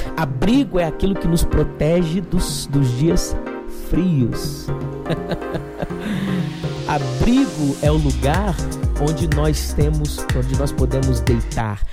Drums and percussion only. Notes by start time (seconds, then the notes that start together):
0.06 cabasa
0.18 cabasa
0.30 mid tom
0.43 cabasa
0.54 mid tom, cabasa
0.67 cabasa
0.91 cabasa
1.03 cabasa
1.16 cabasa
1.40 cabasa
1.52 cabasa
1.64 mid tom, cabasa
1.89 cabasa
2.00 cabasa
2.13 cabasa
2.25 mid tom
2.38 cabasa
2.49 mid tom, cabasa
2.62 cabasa
2.86 cabasa
2.98 cabasa
3.11 cabasa
3.35 cabasa
3.47 cabasa
3.60 cabasa
3.84 cabasa
3.94 muted conga, high conga, cabasa
4.08 cabasa
4.20 mid tom, muted conga
4.32 high conga, cabasa
4.44 mid tom, muted conga, cabasa
4.57 cabasa
4.68 muted conga, high conga, low conga
4.81 low conga, cabasa
4.93 cabasa
5.06 muted conga, cabasa
5.17 high conga
5.29 muted conga, cabasa
5.42 cabasa
5.54 mid tom, muted conga, high conga, cabasa
5.79 cabasa
5.90 muted conga, high conga, cabasa
6.03 cabasa
6.15 mid tom, muted conga
6.27 low conga, cabasa
6.39 mid tom, muted conga, cabasa
6.52 cabasa
6.63 muted conga, high conga, low conga
6.76 low conga, cabasa
6.88 cabasa
7.01 muted conga, cabasa
7.25 muted conga, cabasa
7.37 cabasa
7.50 muted conga, cabasa
7.60 high conga
7.74 cabasa
7.85 kick, crash, cabasa
7.99 cabasa
8.10 open hi-hat
8.23 cabasa
8.34 finger snap, kick, cabasa
8.47 cabasa
8.59 open hi-hat, mid tom
8.71 mid tom, cabasa
8.83 kick, cabasa
8.96 mid tom, cabasa
9.07 open hi-hat
9.20 kick, cabasa
9.32 finger snap, kick, cabasa
9.45 cabasa
9.56 open hi-hat
9.69 cabasa
9.81 kick, cabasa
9.94 cabasa
10.05 open hi-hat
10.18 cabasa
10.29 finger snap, kick, cabasa
10.43 cabasa
10.54 open hi-hat, mid tom
10.67 mid tom, cabasa
10.78 kick, cabasa
10.91 cabasa
11.03 open hi-hat
11.16 cabasa
11.27 finger snap, kick, cabasa
11.40 cabasa
11.52 open hi-hat, mid tom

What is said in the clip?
Abrigo é aquilo que nos protege dos, dos dias frios. Abrigo é o lugar onde nós temos, onde nós podemos deitar.